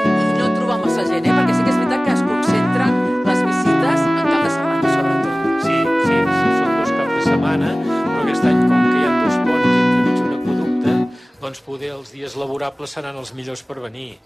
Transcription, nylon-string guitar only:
X:1
M:3/4
L:1/8
Q:1/4=150
K:D
V:1 name="Nylon-string guitar"
[D,F,A,DF]2 [F,A,DF]2 [E,^A,EF] [E,A,EF] | [K:Bm] [B,,F,B,DF]2 [F,B,DF] [B,DF] [F,B,DF] [B,DF] | [B,,F,B,DF]2 [F,B,DF] [B,DF] [F,B,DF]2 | [C,E,CEG]2 [E,CEG] [CEG] [E,CEG]2 |
[C,E,CEG]2 [E,CEG] [CEG] [E,CEG] [CEG] | [F,,C,E,^A,CF]2 [E,A,CF] [E,A,CF] [E,A,CF]2 | [F,,C,E,^A,CF]2 [E,A,CF] [E,A,CF] [E,A,CF] [E,A,CF] | [B,,F,B,DF]2 [F,B,DF] [B,DF] [F,B,DF] [B,DF] |
[B,,F,B,DF]2 [F,B,DF] [B,DF] [F,B,DF] [B,DF] | [B,,F,B,DF] z4 z |]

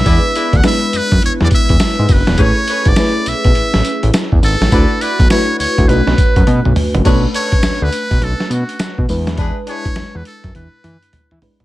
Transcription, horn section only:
X:1
M:4/4
L:1/16
Q:"Swing 16ths" 1/4=103
K:Bdor
V:1 name="Horn section"
[EGBd] z [EGBd] z12 z | [GABc] z [GABc] z12 z | [EFBd] z [EFBd] z12 z | [DABc] z [DABc] z12 z |
[DEGB] z [DEGB] z12 z |]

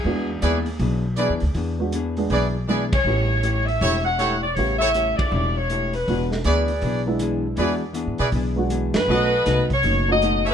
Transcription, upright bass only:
X:1
M:4/4
L:1/8
Q:"Swing" 1/4=159
K:Emix
V:1 name="Upright bass" clef=bass
E,,2 ^D,,2 B,,,2- (3B,,, E,, =D,, | E,,4 B,,,4 | A,,,4 E,,,4 | A,,,3 z E,,,4 |
E,,,2 D,,2 B,,,4 | E,,2- (3E,, G,, B,, B,,,3 F,, | B,,,2 =C,,2 F,,,4 |]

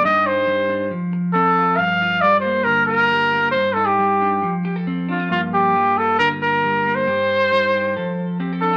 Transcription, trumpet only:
X:1
M:4/4
L:1/16
Q:"Swing 16ths" 1/4=136
K:Gm
V:1 name="Trumpet"
e2 c6 z4 A4 | f4 d2 c2 B2 B6 | c2 A G6 z4 z F2 | F2 G4 A2 B2 B4- B c- |
c8- c3 z3 A2 |]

